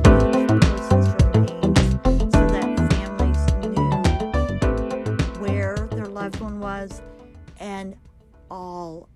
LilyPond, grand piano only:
\new Staff \with { instrumentName = "Grand piano" } { \time 4/4 \key a \minor \tempo 4 = 105 << { r1 | r2 r8 b''16 a''16 g''8 d''8 | r1 | r1 | } \\ { <a c' g' b'>1 | <a d' e' b'>1 | <a c' g' b'>1 | <a d' e' bes' b'>2~ <a d' e' bes' b'>8 <a d' e' b'>4. | } >> }